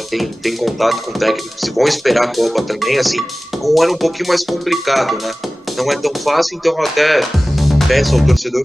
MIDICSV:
0, 0, Header, 1, 3, 480
1, 0, Start_track
1, 0, Tempo, 476190
1, 1641, Time_signature, 4, 2, 24, 8
1, 8434, End_track
2, 0, Start_track
2, 0, Title_t, "Analog synth bass"
2, 0, Program_c, 0, 38
2, 7527, Note_on_c, 0, 38, 87
2, 7610, Note_off_c, 0, 38, 0
2, 7640, Note_on_c, 0, 38, 103
2, 7733, Note_off_c, 0, 38, 0
2, 7767, Note_on_c, 0, 38, 87
2, 7850, Note_off_c, 0, 38, 0
2, 8007, Note_on_c, 0, 36, 88
2, 8090, Note_off_c, 0, 36, 0
2, 8121, Note_on_c, 0, 38, 105
2, 8214, Note_off_c, 0, 38, 0
2, 8247, Note_on_c, 0, 38, 95
2, 8330, Note_off_c, 0, 38, 0
2, 8434, End_track
3, 0, Start_track
3, 0, Title_t, "Drums"
3, 86, Note_on_c, 9, 42, 53
3, 187, Note_off_c, 9, 42, 0
3, 200, Note_on_c, 9, 36, 108
3, 200, Note_on_c, 9, 42, 74
3, 300, Note_off_c, 9, 42, 0
3, 301, Note_off_c, 9, 36, 0
3, 327, Note_on_c, 9, 42, 36
3, 428, Note_off_c, 9, 42, 0
3, 440, Note_on_c, 9, 46, 99
3, 541, Note_off_c, 9, 46, 0
3, 567, Note_on_c, 9, 42, 53
3, 668, Note_off_c, 9, 42, 0
3, 681, Note_on_c, 9, 36, 119
3, 681, Note_on_c, 9, 42, 78
3, 781, Note_off_c, 9, 36, 0
3, 782, Note_off_c, 9, 42, 0
3, 808, Note_on_c, 9, 42, 35
3, 909, Note_off_c, 9, 42, 0
3, 921, Note_on_c, 9, 46, 106
3, 921, Note_on_c, 9, 76, 75
3, 1022, Note_off_c, 9, 46, 0
3, 1022, Note_off_c, 9, 76, 0
3, 1048, Note_on_c, 9, 42, 50
3, 1149, Note_off_c, 9, 42, 0
3, 1161, Note_on_c, 9, 36, 113
3, 1161, Note_on_c, 9, 42, 76
3, 1261, Note_off_c, 9, 36, 0
3, 1262, Note_off_c, 9, 42, 0
3, 1288, Note_on_c, 9, 76, 67
3, 1389, Note_off_c, 9, 76, 0
3, 1401, Note_on_c, 9, 46, 97
3, 1502, Note_off_c, 9, 46, 0
3, 1528, Note_on_c, 9, 42, 52
3, 1629, Note_off_c, 9, 42, 0
3, 1641, Note_on_c, 9, 36, 120
3, 1641, Note_on_c, 9, 42, 82
3, 1742, Note_off_c, 9, 36, 0
3, 1742, Note_off_c, 9, 42, 0
3, 1881, Note_on_c, 9, 46, 109
3, 1981, Note_off_c, 9, 46, 0
3, 2008, Note_on_c, 9, 42, 52
3, 2109, Note_off_c, 9, 42, 0
3, 2120, Note_on_c, 9, 42, 77
3, 2121, Note_on_c, 9, 36, 111
3, 2221, Note_off_c, 9, 42, 0
3, 2222, Note_off_c, 9, 36, 0
3, 2247, Note_on_c, 9, 42, 34
3, 2348, Note_off_c, 9, 42, 0
3, 2361, Note_on_c, 9, 46, 107
3, 2461, Note_off_c, 9, 46, 0
3, 2488, Note_on_c, 9, 42, 53
3, 2588, Note_off_c, 9, 42, 0
3, 2601, Note_on_c, 9, 36, 127
3, 2601, Note_on_c, 9, 42, 75
3, 2701, Note_off_c, 9, 36, 0
3, 2701, Note_off_c, 9, 42, 0
3, 2728, Note_on_c, 9, 42, 36
3, 2829, Note_off_c, 9, 42, 0
3, 2840, Note_on_c, 9, 46, 110
3, 2840, Note_on_c, 9, 76, 79
3, 2941, Note_off_c, 9, 46, 0
3, 2941, Note_off_c, 9, 76, 0
3, 2968, Note_on_c, 9, 46, 64
3, 3069, Note_off_c, 9, 46, 0
3, 3080, Note_on_c, 9, 42, 79
3, 3081, Note_on_c, 9, 36, 125
3, 3181, Note_off_c, 9, 36, 0
3, 3181, Note_off_c, 9, 42, 0
3, 3207, Note_on_c, 9, 76, 70
3, 3308, Note_off_c, 9, 76, 0
3, 3320, Note_on_c, 9, 46, 102
3, 3421, Note_off_c, 9, 46, 0
3, 3447, Note_on_c, 9, 42, 52
3, 3548, Note_off_c, 9, 42, 0
3, 3560, Note_on_c, 9, 42, 78
3, 3561, Note_on_c, 9, 36, 109
3, 3661, Note_off_c, 9, 42, 0
3, 3662, Note_off_c, 9, 36, 0
3, 3800, Note_on_c, 9, 46, 114
3, 3901, Note_off_c, 9, 46, 0
3, 3927, Note_on_c, 9, 42, 53
3, 4028, Note_off_c, 9, 42, 0
3, 4040, Note_on_c, 9, 42, 77
3, 4041, Note_on_c, 9, 36, 94
3, 4141, Note_off_c, 9, 42, 0
3, 4142, Note_off_c, 9, 36, 0
3, 4168, Note_on_c, 9, 42, 35
3, 4269, Note_off_c, 9, 42, 0
3, 4280, Note_on_c, 9, 46, 111
3, 4381, Note_off_c, 9, 46, 0
3, 4408, Note_on_c, 9, 42, 50
3, 4508, Note_off_c, 9, 42, 0
3, 4520, Note_on_c, 9, 42, 71
3, 4521, Note_on_c, 9, 36, 112
3, 4621, Note_off_c, 9, 36, 0
3, 4621, Note_off_c, 9, 42, 0
3, 4648, Note_on_c, 9, 42, 35
3, 4749, Note_off_c, 9, 42, 0
3, 4761, Note_on_c, 9, 46, 115
3, 4761, Note_on_c, 9, 76, 83
3, 4862, Note_off_c, 9, 46, 0
3, 4862, Note_off_c, 9, 76, 0
3, 4888, Note_on_c, 9, 42, 51
3, 4989, Note_off_c, 9, 42, 0
3, 5001, Note_on_c, 9, 36, 108
3, 5001, Note_on_c, 9, 42, 73
3, 5101, Note_off_c, 9, 36, 0
3, 5102, Note_off_c, 9, 42, 0
3, 5128, Note_on_c, 9, 76, 70
3, 5228, Note_off_c, 9, 76, 0
3, 5241, Note_on_c, 9, 46, 106
3, 5342, Note_off_c, 9, 46, 0
3, 5368, Note_on_c, 9, 42, 51
3, 5469, Note_off_c, 9, 42, 0
3, 5481, Note_on_c, 9, 36, 104
3, 5481, Note_on_c, 9, 42, 75
3, 5581, Note_off_c, 9, 36, 0
3, 5582, Note_off_c, 9, 42, 0
3, 5721, Note_on_c, 9, 36, 106
3, 5721, Note_on_c, 9, 46, 114
3, 5821, Note_off_c, 9, 36, 0
3, 5822, Note_off_c, 9, 46, 0
3, 5848, Note_on_c, 9, 42, 49
3, 5949, Note_off_c, 9, 42, 0
3, 5961, Note_on_c, 9, 36, 101
3, 5961, Note_on_c, 9, 42, 78
3, 6061, Note_off_c, 9, 36, 0
3, 6062, Note_off_c, 9, 42, 0
3, 6087, Note_on_c, 9, 42, 35
3, 6188, Note_off_c, 9, 42, 0
3, 6200, Note_on_c, 9, 46, 116
3, 6201, Note_on_c, 9, 36, 111
3, 6301, Note_off_c, 9, 36, 0
3, 6301, Note_off_c, 9, 46, 0
3, 6327, Note_on_c, 9, 42, 49
3, 6428, Note_off_c, 9, 42, 0
3, 6920, Note_on_c, 9, 39, 109
3, 7021, Note_off_c, 9, 39, 0
3, 7287, Note_on_c, 9, 39, 79
3, 7388, Note_off_c, 9, 39, 0
3, 7400, Note_on_c, 9, 42, 79
3, 7400, Note_on_c, 9, 49, 104
3, 7400, Note_on_c, 9, 51, 67
3, 7401, Note_on_c, 9, 36, 127
3, 7501, Note_off_c, 9, 42, 0
3, 7501, Note_off_c, 9, 49, 0
3, 7501, Note_off_c, 9, 51, 0
3, 7502, Note_off_c, 9, 36, 0
3, 7640, Note_on_c, 9, 46, 110
3, 7741, Note_off_c, 9, 46, 0
3, 7768, Note_on_c, 9, 42, 57
3, 7868, Note_off_c, 9, 42, 0
3, 7880, Note_on_c, 9, 42, 83
3, 7880, Note_on_c, 9, 51, 68
3, 7881, Note_on_c, 9, 36, 112
3, 7881, Note_on_c, 9, 39, 127
3, 7981, Note_off_c, 9, 42, 0
3, 7981, Note_off_c, 9, 51, 0
3, 7982, Note_off_c, 9, 36, 0
3, 7982, Note_off_c, 9, 39, 0
3, 8007, Note_on_c, 9, 42, 36
3, 8108, Note_off_c, 9, 42, 0
3, 8120, Note_on_c, 9, 46, 108
3, 8221, Note_off_c, 9, 46, 0
3, 8247, Note_on_c, 9, 42, 55
3, 8348, Note_off_c, 9, 42, 0
3, 8360, Note_on_c, 9, 42, 79
3, 8360, Note_on_c, 9, 51, 65
3, 8361, Note_on_c, 9, 36, 127
3, 8434, Note_off_c, 9, 36, 0
3, 8434, Note_off_c, 9, 42, 0
3, 8434, Note_off_c, 9, 51, 0
3, 8434, End_track
0, 0, End_of_file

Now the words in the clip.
tem, tem contato com técnicos, se vão esperar a Copa também, assim, um ano um pouquinho mais complicado, né? Não é tão fácil, então eu até peço ao torcedor